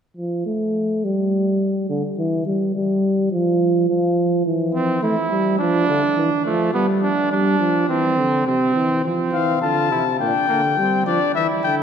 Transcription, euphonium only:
0.17 0.44 F3 medium
0.46 1.06 A3 medium
1.04 1.89 G3 medium
1.89 2.02 D3 medium
2.18 2.46 E3 medium
2.46 2.75 G3 medium
2.75 3.31 G3 medium
3.32 3.88 F3 medium
3.89 4.45 F3 medium
4.46 5.02 E3 medium
5.03 5.15 A3 medium
5.31 5.59 G3 medium
5.59 5.88 F3 medium
5.88 6.01 D3 medium
6.17 6.30 E3 medium
6.45 6.73 F3 medium
6.74 7.10 G3 medium
7.31 7.58 G3 medium
7.59 7.88 F3 medium
7.89 8.19 E3 medium
8.18 8.46 D3 medium
8.46 8.75 C3 medium
8.75 9.04 E3 medium
9.05 9.31 F3 medium
9.33 9.61 E3 medium
9.62 9.92 D3 medium
9.91 10.20 C3 medium
10.20 10.33 A#2 medium
10.49 10.79 D3 medium
10.78 11.06 G3 medium
11.06 11.19 F3 medium
11.35 11.48 E3 medium
11.63 11.82 D3 medium

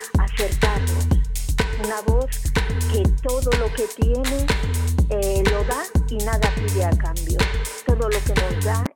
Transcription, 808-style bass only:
0.15 0.49 E1 loud
0.52 0.72 E1 loud
0.76 1.09 E2 loud
1.11 1.45 E1 loud
1.49 1.69 E1 loud
1.73 1.82 E1 medium
2.08 2.42 E1 loud
2.45 2.65 E1 loud
2.70 3.02 E2 loud
3.05 3.39 E1 loud
3.42 3.62 E1 medium
3.67 3.76 E1 medium
4.02 4.36 E1 loud
4.39 4.59 E1 medium
4.63 4.96 E2 medium
4.99 5.33 F#1 loud
5.36 5.56 F#1 medium
5.60 5.69 F#1 medium
5.95 6.29 F#1 loud
6.33 6.53 F#1 loud
6.57 6.89 F#2 loud
6.92 7.26 F#1 loud
7.30 7.50 F#1 medium
7.54 7.63 F#1 medium
7.89 8.23 F#1 loud
8.26 8.46 F#1 loud
8.50 8.83 F#2 loud

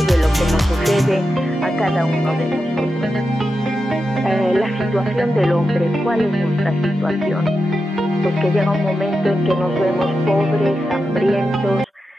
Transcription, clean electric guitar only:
1.11 1.15 C4 medium
1.37 1.43 C5 medium
1.62 1.69 D#4 medium
1.88 1.94 G4 medium
2.13 2.17 D#4 medium
2.27 2.36 C4 medium
2.52 2.55 C4 medium
2.77 2.83 C4 medium
3.03 3.06 G#3 medium
3.15 3.19 G#3 medium
3.40 3.47 G#4 medium
3.66 3.72 C4 medium
3.91 3.98 D#4 medium
4.17 4.21 C4 medium
4.30 4.39 G#3 medium
4.55 4.59 G#3 medium
4.81 4.87 G#3 medium
5.06 5.10 G#3 medium
5.18 5.22 G3 medium
5.44 5.50 G4 medium
5.69 5.76 A#3 medium
5.94 6.01 D4 medium
6.20 6.24 A#3 medium
6.33 6.42 G3 medium
6.58 6.62 G3 medium
6.84 6.90 G3 medium
7.09 7.13 G3 medium
7.21 7.25 D#4 medium
7.47 7.54 D#5 medium
7.72 7.79 G4 medium
7.98 8.05 A#4 medium
8.23 8.27 G4 medium
8.37 8.46 D#4 medium
8.62 8.66 D#4 medium
8.74 8.81 D#4 medium
8.88 8.91 D#4 medium
9.13 9.19 D#4 medium
9.25 9.29 C4 medium
9.50 9.57 C5 medium
9.76 9.83 D#4 medium
10.01 10.08 G4 medium
10.27 10.31 D#4 medium
10.40 10.49 C4 medium
10.66 10.69 C4 medium
10.91 10.97 C4 medium
11.16 11.20 G#3 medium
11.28 11.32 G#3 medium
11.54 11.61 G#4 medium
11.79 11.84 C4 medium

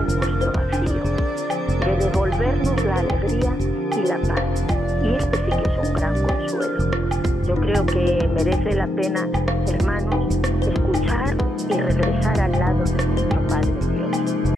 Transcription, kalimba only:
0.41 0.71 C5 loud
0.73 0.80 D4 loud
1.05 1.49 G#4 medium
1.50 1.68 C5 medium
1.82 1.92 F5 loud
2.14 2.31 F4 medium
2.46 2.63 D4 medium
2.96 3.26 C5 loud
3.28 3.35 D4 loud
3.60 4.04 G4 medium
4.05 4.22 C5 medium
4.37 4.47 F5 loud
4.69 4.86 F4 medium
5.01 5.18 D4 medium
5.51 5.81 C5 medium
5.83 5.91 D4 loud
6.15 6.27 G4 medium
6.61 6.78 C5 medium
6.92 7.10 F4 medium
7.24 7.42 F4 medium
7.56 7.74 D#4 medium
8.07 8.37 C5 loud
8.38 8.46 D#4 medium
8.71 9.15 G#4 medium
9.16 9.33 C5 medium
9.48 9.58 F5 loud
9.80 9.97 F4 medium
10.12 10.29 D#4 medium
10.62 10.92 C5 loud
10.94 11.01 D#4 loud
11.25 11.70 G#4 medium
11.71 11.88 C5 medium
12.03 12.13 F5 medium
12.35 12.52 F4 medium
12.67 12.84 D#4 medium
13.17 13.47 C5 loud
13.49 13.57 D#4 loud
13.81 14.25 G#4 medium
14.27 14.44 C5 medium

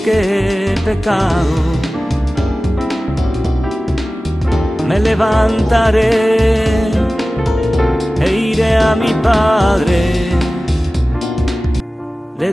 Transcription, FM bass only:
0.13 0.21 E1 medium
0.40 0.48 G#1 loud
0.67 0.75 F#1 medium
0.77 0.90 E1 loud
0.94 1.01 F#1 medium
1.21 1.28 G#1 medium
1.31 1.51 C#2 loud
1.74 1.82 B1 medium
2.11 2.32 C#2 medium
2.38 2.51 F#1 loud
2.64 2.77 F#2 medium
3.08 3.16 C#2 loud
3.18 3.31 G#1 medium
3.35 3.43 A#1 medium
3.45 3.66 B1 loud
3.88 3.96 C#2 loud
4.25 4.46 D#2 medium
4.52 4.65 D#2 loud
4.79 4.92 D#3 loud
5.06 5.19 D#2 medium
5.32 5.45 B1 medium
5.59 5.80 C#2 loud
6.03 6.10 B1 loud
6.39 6.60 C#2 medium
6.66 6.79 F#1 loud
6.93 7.06 F#2 loud
7.37 7.44 C#2 loud
7.47 7.59 G#1 medium
7.63 7.71 A#1 medium
7.74 7.94 B1 loud
8.17 8.25 C#2 medium
8.54 8.75 D#2 loud
8.81 8.94 D#2 loud
9.08 9.20 D#3 loud
9.34 9.47 D#2 medium
9.61 9.74 G1 medium
9.88 10.21 G#1 loud
10.31 10.39 B1 loud
10.68 10.89 D#2 loud
10.95 11.16 B1 loud
11.38 11.46 G#1 medium
11.76 11.80 B1 medium

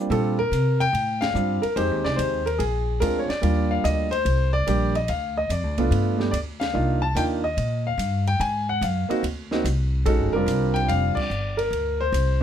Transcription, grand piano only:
0.10 0.36 G3 medium
0.10 0.36 C4 medium
0.10 0.36 D4 medium
0.10 0.36 F4 medium
0.10 0.37 A4 medium
0.39 0.81 A#4 loud
0.80 1.23 G5 loud
1.21 1.64 F5 loud
1.34 1.59 G3 medium
1.34 1.60 C4 soft
1.34 1.60 D4 soft
1.34 1.60 F4 medium
1.62 1.75 A#4 medium
1.76 2.40 G#3 medium
1.76 2.40 C4 medium
1.76 2.40 D#4 medium
1.76 2.41 G4 medium
1.76 2.02 C5 medium
2.04 2.17 D5 loud
2.16 2.46 C5 medium
2.46 2.60 A#4 medium
2.59 3.02 G#4 medium
3.00 3.26 G#3 medium
3.00 3.26 C4 medium
3.00 3.26 D4 soft
3.00 3.26 F4 medium
3.00 3.18 A#4 loud
3.19 3.29 C#5 medium
3.29 3.72 D5 medium
3.42 4.06 G3 medium
3.42 4.06 A#3 medium
3.42 4.06 D4 medium
3.42 4.06 F4 medium
3.71 3.84 F5 medium
3.84 4.13 D#5 loud
4.11 4.50 C5 loud
4.53 4.96 D5 loud
4.67 4.92 G3 medium
4.67 4.92 A#3 medium
4.67 4.92 D4 medium
4.67 4.93 G4 medium
4.96 5.09 D#5 medium
5.09 5.35 F5 medium
5.37 5.51 D#5 medium
5.51 5.89 D5 medium
5.78 6.16 A3 medium
5.78 6.16 B3 medium
5.78 6.17 D4 medium
5.78 6.17 F4 medium
6.18 6.31 A3 medium
6.18 6.31 B3 medium
6.18 6.31 D4 medium
6.18 6.31 G4 medium
6.31 6.38 D5 medium
6.60 7.03 F5 medium
6.73 6.99 A#3 medium
6.73 6.99 D4 medium
6.73 6.99 D#4 medium
6.73 7.00 F4 medium
7.02 7.16 A5 medium
7.15 7.40 A#3 medium
7.15 7.41 D4 medium
7.15 7.41 D#4 medium
7.15 7.41 F4 medium
7.15 7.23 G5 loud
7.44 7.86 D#5 medium
7.87 8.24 F5 medium
8.28 8.41 G5 medium
8.41 8.66 G#5 medium
8.69 8.83 F#5 medium
8.83 9.21 F5 medium
9.09 9.21 A#3 medium
9.09 9.22 C4 medium
9.09 9.22 D#4 medium
9.09 9.22 F#4 medium
9.51 9.63 A#3 medium
9.51 9.63 C4 medium
9.51 9.64 D#4 medium
9.51 9.64 F#4 medium
10.06 10.31 G#3 medium
10.06 10.31 C#4 medium
10.06 10.32 D#4 medium
10.06 10.32 F#4 medium
10.06 10.32 A4 medium
10.33 11.22 G3 medium
10.33 11.23 C4 medium
10.33 11.23 D4 medium
10.33 11.23 F4 medium
10.33 10.76 A#4 loud
10.74 10.89 G5 loud
10.88 11.15 F5 loud
11.15 11.59 D5 medium
11.57 12.00 A#4 medium
12.00 12.39 C5 loud

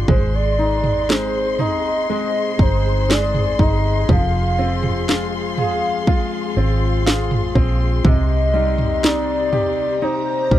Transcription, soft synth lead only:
0.10 0.36 C5 medium
0.35 1.12 D5 medium
1.10 1.59 C5 medium
1.61 2.07 D#5 medium
2.12 2.63 D#5 loud
2.62 3.13 C5 medium
3.11 3.63 D5 medium
3.62 4.10 D#5 medium
4.11 5.05 F5 loud
5.59 6.53 F5 loud
8.07 9.06 D#5 loud
9.05 10.05 D5 loud
10.04 10.59 C5 loud

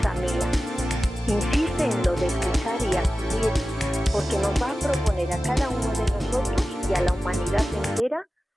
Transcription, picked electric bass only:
0.03 0.38 A#1 loud
0.41 0.51 A#1 loud
0.78 1.38 A#1 medium
1.41 1.52 A#1 medium
1.67 1.77 F1 medium
1.79 2.00 A#2 loud
2.04 2.39 A1 loud
2.42 2.53 A1 loud
2.80 3.29 A1 medium
3.30 3.41 G1 loud
3.43 3.78 A1 medium
3.80 4.02 A1 medium
4.07 4.41 D2 loud
4.43 4.54 D2 loud
4.81 5.42 D2 medium
5.45 5.55 D2 medium
5.70 5.81 A1 medium
5.83 6.04 A1 loud
6.08 6.42 G1 loud
6.46 6.56 G1 loud
6.83 7.43 G1 medium
7.46 7.57 G1 medium
7.71 7.82 D2 loud
7.84 8.00 G2 loud

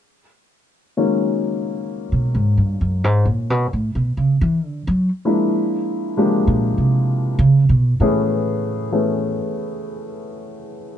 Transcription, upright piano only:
0.97 1.53 D#3 soft
0.97 1.53 F#3 soft
0.97 1.53 G#3 soft
0.97 1.53 A#3 soft
0.97 1.53 C#4 soft
5.25 6.10 F3 soft
5.25 6.10 G#3 soft
5.25 6.11 A#3 soft
5.25 6.11 D4 soft
5.25 6.10 E4 soft
6.17 6.44 F3 soft
6.17 6.43 G#3 medium
6.17 6.44 A#3 soft
6.17 6.44 D4 soft
6.17 6.43 G4 medium
8.01 8.86 E3 medium
8.01 8.86 A3 medium
8.01 8.86 B3 medium
8.01 8.86 C#4 medium
8.01 8.86 G#4 medium
8.92 9.18 E3 soft
8.92 9.19 A3 soft
8.92 9.18 B3 soft
8.92 9.19 C#4 soft
8.92 9.19 G#4 soft

